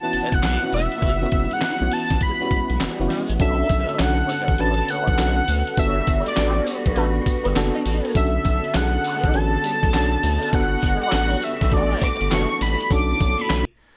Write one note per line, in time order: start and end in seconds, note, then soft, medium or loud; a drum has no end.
0.00 3.36 E3 medium
0.00 0.03 B3 medium
0.00 3.36 B3 medium
0.00 0.50 B3 medium
0.00 0.03 C#4 medium
0.00 0.50 C#4 medium
0.00 0.04 E4 medium
0.00 0.50 E4 medium
0.00 3.42 F4 medium
0.00 0.04 F#4 medium
0.00 0.51 F#4 medium
0.00 3.36 F#5 medium
0.00 0.35 A5 loud
0.13 0.21 F#1 soft
0.13 closed hi-hat medium
0.32 0.41 F#1 medium
0.32 0.73 F#5 medium
0.32 kick loud
0.32 closed hi-hat medium
0.43 0.58 B1 medium
0.43 snare loud
0.43 clap medium
0.43 closed hi-hat medium
0.62 1.09 B3 medium
0.62 1.10 C#4 medium
0.62 1.10 E4 medium
0.62 1.10 F#4 medium
0.73 0.88 E1 medium
0.73 1.54 E5 loud
0.73 open hi-hat medium
0.92 closed hi-hat soft
1.02 1.26 F#1 loud
1.02 kick loud
1.02 closed hi-hat medium
1.22 1.69 B3 medium
1.22 1.69 C#4 medium
1.22 1.69 E4 medium
1.22 1.69 F#4 medium
1.32 1.47 F#1 loud
1.32 kick medium
1.32 closed hi-hat medium
1.51 1.94 F#5 loud
1.51 closed hi-hat soft
1.61 snare loud
1.61 clap medium
1.61 closed hi-hat medium
1.81 1.89 B1 medium
1.81 2.28 B3 medium
1.81 2.28 C#4 medium
1.81 2.29 E4 medium
1.81 2.29 F#4 medium
1.91 2.22 A5 loud
1.91 open hi-hat medium
2.10 2.19 A1 loud
2.10 kick medium
2.10 snare medium
2.10 closed hi-hat soft
2.21 2.77 B5 loud
2.21 kick medium
2.21 closed hi-hat medium
2.41 2.88 B3 medium
2.41 2.88 C#4 medium
2.41 2.88 E4 medium
2.41 2.88 F#4 loud
2.51 2.59 B1 medium
2.51 kick medium
2.51 closed hi-hat medium
2.70 2.78 B1 medium
2.70 closed hi-hat medium
2.80 2.88 F#1 soft
2.80 snare loud
2.80 clap medium
2.80 closed hi-hat medium
3.00 3.08 F#1 medium
3.00 3.40 B3 medium
3.00 3.39 C#4 medium
3.00 3.41 E4 medium
3.00 3.40 F#4 loud
3.10 snare medium
3.10 closed hi-hat medium
3.29 3.38 A1 medium
3.29 closed hi-hat medium
3.40 3.63 B1 loud
3.40 5.75 D3 medium
3.40 13.65 B3 medium
3.40 3.93 C#4 medium
3.40 3.93 D4 medium
3.40 3.93 F#4 medium
3.40 5.75 A4 medium
3.40 3.93 A4 loud
3.40 4.02 E5 loud
3.40 kick loud
3.40 closed hi-hat medium
3.40 tambourine medium
3.69 3.85 B1 loud
3.69 kick loud
3.69 closed hi-hat medium
3.69 tambourine medium
3.89 closed hi-hat soft
3.99 4.23 B1 loud
3.99 4.52 C#4 medium
3.99 4.52 D4 medium
3.99 4.53 F#4 medium
3.99 4.53 A4 medium
3.99 4.62 F#5 loud
3.99 snare loud
3.99 clap medium
3.99 closed hi-hat medium
3.99 tambourine medium
4.29 open hi-hat medium
4.29 tambourine medium
4.48 4.57 A1 loud
4.48 kick medium
4.48 closed hi-hat medium
4.58 4.82 A1 loud
4.58 5.11 C#4 medium
4.58 5.12 D4 medium
4.58 5.12 F#4 medium
4.58 5.12 B4 loud
4.58 4.92 A5 loud
4.58 closed hi-hat medium
4.88 5.78 F#5 loud
4.88 closed hi-hat medium
4.88 tambourine medium
5.07 5.16 B1 loud
5.07 kick medium
5.07 closed hi-hat medium
5.18 5.41 B1 medium
5.18 5.71 C#4 medium
5.18 5.71 D4 medium
5.18 5.71 F#4 medium
5.18 5.72 A4 medium
5.18 snare loud
5.18 clap medium
5.18 closed hi-hat medium
5.18 tambourine medium
5.48 5.63 D2 medium
5.48 open hi-hat medium
5.48 tambourine medium
5.67 closed hi-hat medium
5.77 6.01 G1 loud
5.77 8.13 G3 medium
5.77 6.30 B3 medium
5.77 6.31 D4 medium
5.77 8.13 F#4 medium
5.77 6.31 F#4 medium
5.77 6.31 A4 medium
5.77 6.24 E5 loud
5.77 kick loud
5.77 closed hi-hat medium
5.77 tambourine medium
6.07 6.22 G1 loud
6.07 kick loud
6.07 closed hi-hat medium
6.07 tambourine medium
6.26 6.83 D5 medium
6.26 closed hi-hat soft
6.37 6.60 A1 medium
6.37 6.90 B3 medium
6.37 6.90 D4 medium
6.37 6.90 F#4 medium
6.37 6.90 A4 medium
6.37 snare loud
6.37 clap medium
6.37 closed hi-hat medium
6.37 tambourine medium
6.67 open hi-hat medium
6.67 tambourine medium
6.86 6.94 B1 loud
6.86 kick medium
6.86 closed hi-hat medium
6.96 7.20 A1 loud
6.96 7.49 B3 loud
6.96 7.49 D4 medium
6.96 7.49 F#4 medium
6.96 7.50 B4 loud
6.96 closed hi-hat medium
7.26 kick medium
7.26 closed hi-hat medium
7.26 tambourine medium
7.45 7.54 G1 loud
7.45 closed hi-hat medium
7.56 7.71 F#1 medium
7.56 8.08 B3 loud
7.56 8.09 D4 loud
7.56 8.09 F#4 medium
7.56 8.09 A4 loud
7.56 snare loud
7.56 clap medium
7.56 closed hi-hat medium
7.56 tambourine loud
7.85 8.01 A1 medium
7.85 open hi-hat medium
7.85 tambourine medium
8.05 closed hi-hat medium
8.15 8.38 B1 loud
8.15 10.50 D3 medium
8.15 8.68 C#4 medium
8.15 8.68 D4 medium
8.15 8.68 F#4 medium
8.15 10.50 A4 medium
8.15 8.68 A4 loud
8.15 8.78 E5 loud
8.15 kick loud
8.15 closed hi-hat medium
8.15 tambourine medium
8.45 8.60 B1 loud
8.45 kick loud
8.45 closed hi-hat medium
8.45 tambourine medium
8.64 closed hi-hat soft
8.74 8.98 B1 loud
8.74 9.27 C#4 medium
8.74 9.28 D4 medium
8.74 9.28 F#4 medium
8.74 8.84 G#4 medium
8.74 9.37 F#5 loud
8.74 snare loud
8.74 clap medium
8.74 closed hi-hat medium
8.74 tambourine medium
8.82 9.31 A4 medium
9.04 open hi-hat medium
9.04 tambourine medium
9.24 9.32 A1 loud
9.24 kick medium
9.24 closed hi-hat soft
9.34 9.57 A1 loud
9.34 9.87 C#4 medium
9.34 9.87 D4 medium
9.34 9.87 F#4 medium
9.34 9.87 A4 loud
9.34 10.56 A5 loud
9.34 closed hi-hat medium
9.64 closed hi-hat medium
9.64 tambourine medium
9.83 9.91 B1 loud
9.83 kick medium
9.83 closed hi-hat medium
9.93 10.17 B1 medium
9.93 10.46 C#4 medium
9.93 10.46 D4 medium
9.93 10.47 F#4 medium
9.93 10.47 A4 loud
9.93 snare loud
9.93 clap medium
9.93 closed hi-hat medium
9.93 tambourine medium
10.23 10.38 D2 medium
10.23 open hi-hat medium
10.23 tambourine medium
10.43 closed hi-hat medium
10.53 10.76 G1 loud
10.53 12.88 G3 medium
10.53 11.06 B3 medium
10.53 11.06 D4 medium
10.53 12.88 F#4 medium
10.53 11.06 F#4 medium
10.53 11.06 A4 loud
10.53 11.02 F#5 loud
10.53 kick loud
10.53 closed hi-hat medium
10.53 tambourine medium
10.83 10.98 G1 loud
10.83 kick loud
10.83 closed hi-hat medium
10.83 tambourine medium
11.02 11.45 F#5 loud
11.02 closed hi-hat soft
11.12 11.36 A1 loud
11.12 11.65 B3 medium
11.12 11.65 D4 medium
11.12 11.65 F#4 medium
11.12 11.66 A4 medium
11.12 snare loud
11.12 clap medium
11.12 closed hi-hat medium
11.12 tambourine medium
11.42 11.75 E5 medium
11.42 open hi-hat medium
11.42 tambourine medium
11.61 11.70 B1 loud
11.61 kick medium
11.61 snare medium
11.61 closed hi-hat medium
11.72 11.95 A1 loud
11.72 11.80 A3 medium
11.72 12.25 D4 medium
11.72 12.25 F#4 medium
11.72 12.25 A4 loud
11.72 12.05 D5 loud
11.72 kick loud
11.72 closed hi-hat medium
11.78 12.28 B3 medium
12.02 12.34 D6 loud
12.02 kick medium
12.02 closed hi-hat medium
12.02 tambourine medium
12.21 12.29 G1 loud
12.21 closed hi-hat medium
12.31 12.46 F#1 medium
12.31 12.84 B3 medium
12.31 12.84 D4 medium
12.31 12.84 F#4 medium
12.31 12.84 A4 loud
12.31 12.62 C#6 loud
12.31 snare loud
12.31 clap medium
12.31 closed hi-hat medium
12.31 tambourine medium
12.61 12.76 A1 medium
12.61 12.94 B5 loud
12.61 snare medium
12.61 closed hi-hat medium
12.61 tambourine medium
12.80 closed hi-hat medium
12.91 13.14 B1 loud
12.91 13.65 D3 medium
12.91 13.43 C#4 medium
12.91 13.43 D4 medium
12.91 13.44 F#4 medium
12.91 13.65 A4 medium
12.91 13.44 A4 medium
12.91 13.43 D6 loud
12.91 kick loud
12.91 closed hi-hat medium
12.91 tambourine medium
13.20 13.35 B1 loud
13.20 kick loud
13.20 closed hi-hat medium
13.20 tambourine medium
13.39 13.65 B5 loud
13.39 closed hi-hat soft
13.50 13.65 B1 medium
13.50 13.65 C#4 medium
13.50 13.65 D4 medium
13.50 13.65 F#4 medium
13.50 13.65 A4 medium
13.50 snare loud
13.50 clap medium
13.50 closed hi-hat medium
13.50 tambourine medium